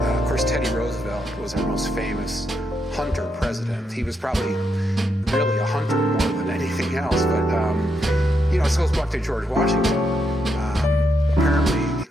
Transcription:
Already playing: upright bass A#1, grand piano C3 A#3 C4 D4 D#4 F4 A4 A#4 C5 D5
0.38 grand piano D#4 C5
0.64 brush sweep, snare, hi-hat pedal
1.25 snare
1.54 upright bass F1, grand piano D#3 A3 C4, brush sweep, snare
1.59 grand piano F4
2.48 grand piano A4, brush sweep, snare, hi-hat pedal
2.72 grand piano C5
2.97 grand piano D5
3.12 upright bass F2
3.18 grand piano D#5
3.42 upright bass A#2, brush sweep, snare
3.73 upright bass A2
4.02 upright bass F2
4.33 upright bass G2, snare, hi-hat pedal
4.41 grand piano A#4
4.97 snare
5.27 upright bass A2, brush sweep, snare
5.33 grand piano C5
5.89 grand piano D3 C4 A4 A#4
6.19 upright bass F2, snare, hi-hat pedal
6.81 snare
7.11 upright bass E2, grand piano E3 G3 D4 F#4, brush sweep, snare
7.17 grand piano A4
8.02 upright bass D2, snare, hi-hat pedal
8.08 grand piano B4
8.64 snare
8.93 upright bass A1, brush sweep, snare
9.56 grand piano F3 A3 C#4 G4
9.84 upright bass C2, snare, hi-hat pedal
9.92 grand piano C#5
10.45 snare
10.75 upright bass D2, brush sweep, snare
10.83 grand piano D5
11.36 grand piano D3 F#3 C#4 E4
11.66 upright bass B1, snare, hi-hat pedal

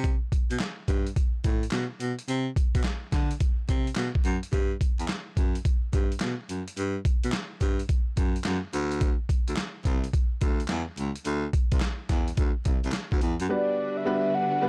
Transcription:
Already playing: baritone saxophone C3
0.04 kick, closed hi-hat
0.32 kick, closed hi-hat
0.51 baritone saxophone B2, closed hi-hat
0.59 snare, clap, closed hi-hat
0.88 baritone saxophone G2, kick, closed hi-hat
1.07 closed hi-hat
1.16 kick, closed hi-hat
1.44 baritone saxophone A2, kick, closed hi-hat
1.63 closed hi-hat
1.71 baritone saxophone B2, snare, clap, closed hi-hat
2.00 baritone saxophone B2, closed hi-hat
2.19 closed hi-hat
2.28 baritone saxophone C3, closed hi-hat
2.56 kick, closed hi-hat
2.75 baritone saxophone B2, kick, closed hi-hat
2.83 snare, clap, closed hi-hat
3.12 baritone saxophone D3, kick, snare, closed hi-hat
3.31 closed hi-hat
3.40 kick, closed hi-hat
3.69 baritone saxophone C3, kick, closed hi-hat
3.87 closed hi-hat
3.96 baritone saxophone B2, snare, clap, closed hi-hat
4.15 kick
4.25 baritone saxophone F#2, closed hi-hat
4.43 closed hi-hat
4.53 baritone saxophone G2, kick, closed hi-hat
4.81 kick, closed hi-hat
4.99 baritone saxophone E2, closed hi-hat
5.08 snare, clap, closed hi-hat
5.37 baritone saxophone F#2, kick, closed hi-hat
5.55 closed hi-hat
5.65 kick, closed hi-hat
5.93 baritone saxophone G2, kick, closed hi-hat
6.12 closed hi-hat
6.20 baritone saxophone B2, snare, clap, closed hi-hat
6.49 baritone saxophone F#2, closed hi-hat
6.68 closed hi-hat
6.77 baritone saxophone G2, closed hi-hat
7.05 kick, closed hi-hat
7.23 baritone saxophone B2, closed hi-hat
7.32 snare, clap, closed hi-hat
7.61 baritone saxophone G2, kick, closed hi-hat
7.79 closed hi-hat
7.89 kick, closed hi-hat
8.17 baritone saxophone F#2, kick, closed hi-hat
8.36 closed hi-hat
8.44 baritone saxophone F#2, snare, clap, closed hi-hat
8.73 baritone saxophone D2, closed hi-hat
8.91 closed hi-hat
9.01 kick, closed hi-hat
9.29 kick, closed hi-hat
9.48 baritone saxophone D2, closed hi-hat
9.56 snare, clap, closed hi-hat
9.85 baritone saxophone C2, kick, closed hi-hat
10.04 closed hi-hat
10.13 kick, closed hi-hat
10.41 baritone saxophone D2, kick, closed hi-hat
10.60 closed hi-hat
10.68 baritone saxophone E2, snare, clap, closed hi-hat
10.97 baritone saxophone C#2, closed hi-hat
11.16 closed hi-hat
11.25 baritone saxophone D2, closed hi-hat
11.53 kick, closed hi-hat
11.72 baritone saxophone C2, kick, closed hi-hat
11.80 snare, clap, closed hi-hat
12.09 baritone saxophone E2, kick, snare, closed hi-hat
12.28 closed hi-hat
12.37 baritone saxophone D2, kick, closed hi-hat
12.65 baritone saxophone C2, kick, closed hi-hat
12.84 baritone saxophone C2, closed hi-hat
12.92 snare, clap, closed hi-hat
13.12 baritone saxophone D2, kick
13.21 baritone saxophone E2, closed hi-hat
13.40 baritone saxophone F#2, closed hi-hat
13.49 string section D3 G3 D4 F#4 B4, grand piano G3 B3 D4 F#4 B4, soft synth lead D5
13.97 soft synth lead E5
14.05 grand piano G3 B3 D4 F#4 B4
14.34 soft synth lead F#5
14.62 grand piano G3 B3 D4 F#4 B4, soft synth lead D5

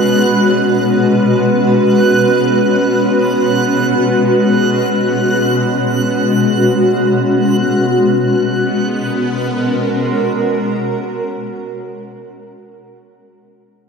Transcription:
Already playing: ambient pad B2 G#3 C#4 F#4 B4, synth drone B3, synth texture F#6
7.83 ambient pad B2, synth drone B3
7.96 ambient pad G#3
8.10 ambient pad C#4
8.24 ambient pad F#4
8.34 ambient pad A#4

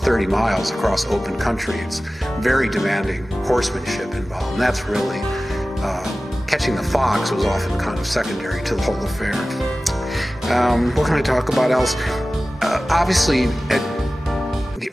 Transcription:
0.02 picked electric bass D#2, tine electric piano G3 A#3 D#4 G4, saxophone section D#4 G4 A#4, kick, closed hi-hat
0.30 picked electric bass A#1, tine electric piano G3 A#3 D#4 G4, kick, closed hi-hat
0.56 picked electric bass D#3, tine electric piano G3 A#3 D#4 G4, snare, closed hi-hat
0.85 picked electric bass A#1, kick, closed hi-hat
1.11 tine electric piano G3 A#3 D#4 G4, kick, closed hi-hat
1.38 picked electric bass F#1, kick, closed hi-hat
1.66 picked electric bass E2, tine electric piano G3 A#3 D#4 G4, snare, closed hi-hat
1.94 picked electric bass D#2, closed hi-hat
2.21 picked electric bass D2, tine electric piano F#3 A3 D4 F#4, saxophone section D4 F#4 A4, kick, closed hi-hat
2.49 picked electric bass A1, tine electric piano F#3 A3 D4 F#4, kick, closed hi-hat
2.76 picked electric bass D3, tine electric piano F#3 A3 D4 F#4, snare, closed hi-hat
3.04 picked electric bass A1, kick, closed hi-hat
3.31 picked electric bass G1, tine electric piano G3 B3 D4 F4, saxophone section B3 D4 G4, kick, closed hi-hat
3.58 muted picked electric bass stroke, kick, closed hi-hat
3.72 picked electric bass F1
3.85 picked electric bass G1, tine electric piano G3 B3 D4 F4, snare, closed hi-hat
4.13 picked electric bass G1, kick, closed hi-hat
4.26 picked electric bass A1
4.40 picked electric bass C2, tonewheel organ D#3 G3 C4 D#4, tine electric piano G3 C4 D#4 G4, kick, crash, tambourine
4.68 picked electric bass G1, kick, closed hi-hat, tambourine
4.95 picked electric bass C3, tine electric piano G3 C4 D#4 G4, saxophone section C4 D#4 G4, snare, clap, closed hi-hat, tambourine
5.22 picked electric bass G1, saxophone section C4 D#4 G4, kick, closed hi-hat, tambourine
5.38 snare
5.50 tine electric piano G3 C4 D#4 G4, kick, closed hi-hat
5.77 picked electric bass C2, kick, closed hi-hat, tambourine
6.04 picked electric bass C2, tine electric piano G3 C4 D#4 G4, snare, clap, closed hi-hat, tambourine
6.32 picked electric bass B1, kick, closed hi-hat, tambourine
6.59 picked electric bass A#1, tonewheel organ D3 F3 A#3 D4, tine electric piano F3 A#3 D4 F4, kick, closed hi-hat, tambourine
6.87 picked electric bass F2, kick, closed hi-hat, tambourine
7.14 picked electric bass A#2, tine electric piano F3 A#3 D4 G4, saxophone section D4 F4 A#4, snare, clap, closed hi-hat, tambourine
7.41 picked electric bass F2, saxophone section D4 F4 A#4, kick, closed hi-hat
7.57 snare
7.69 tine electric piano F3 A#3 D4 F4, kick, closed hi-hat, tambourine
7.96 picked electric bass A#1, kick, closed hi-hat, tambourine
8.24 tine electric piano C4 A4, snare, clap, closed hi-hat, tambourine
8.37 tine electric piano D4 A#4, muted picked electric bass stroke
8.51 picked electric bass A1, tine electric piano F4 D5, kick, closed hi-hat, tambourine
8.64 tine electric piano D4 A#4
8.77 picked electric bass C2, tonewheel organ E3 G3 C4 E4, tine electric piano G3 C4 E4 G4, kick, closed hi-hat, tambourine
9.06 picked electric bass G1, kick, closed hi-hat, tambourine
9.32 picked electric bass C3, tine electric piano G3 C4 E4 G4, saxophone section E4 G4 C5, snare, clap, closed hi-hat, tambourine
9.60 picked electric bass G1, saxophone section E4 G4 C5, kick, closed hi-hat
9.87 tine electric piano G3 C4 E4 A#4, kick, closed hi-hat, tambourine
10.14 picked electric bass A1, kick, snare, closed hi-hat, tambourine
10.42 picked electric bass E2, tine electric piano G3 C4 E4 A#4, snare, clap, closed hi-hat, tambourine
10.69 picked electric bass D#2, kick, closed hi-hat, tambourine
10.84 snare
10.97 picked electric bass D2, tonewheel organ D3 F#3 A3 D4, tine electric piano A3 D4 F#4 A4, kick, closed hi-hat, tambourine
11.24 picked electric bass A1, kick, closed hi-hat, tambourine
11.51 picked electric bass D3, tine electric piano A3 D4 F#4 A4, saxophone section D4 F#4 A4, snare, clap, closed hi-hat, tambourine
11.79 picked electric bass A1, saxophone section D4 F#4 A4, kick, closed hi-hat, tambourine
11.94 snare
12.06 tine electric piano A3 D4 F#4 A4, kick, closed hi-hat, tambourine
12.33 picked electric bass D2, kick, closed hi-hat, tambourine
12.61 snare, clap, closed hi-hat, tambourine
12.75 picked electric bass C2, tine electric piano C5
12.88 picked electric bass A1, tine electric piano F#4 D5, kick, closed hi-hat, tambourine
13.02 picked electric bass G#1, tine electric piano A4 F#5, snare
13.16 picked electric bass G1, tonewheel organ D3 G3 A#3 D4, tine electric piano A#3 D4 G4 A#4 D5, kick, crash, tambourine
13.30 ride
13.44 picked electric bass D2, kick, ride, tambourine
13.58 ride
13.71 picked electric bass G2, tine electric piano A#3 D4 G4 A#4 D5, snare, clap, ride, tambourine
13.99 picked electric bass D2, kick, ride, tambourine
14.26 tine electric piano A#3 D4 G4 A#4 D5, kick, ride, tambourine
14.53 picked electric bass G1, kick, snare, ride, tambourine

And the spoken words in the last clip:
30 miles across open country. It's very demanding horsemanship involved. And that's really, uh, catching the fox was often kind of secondary to the whole affair. Um, what can I talk about else? Uh, obviously, at the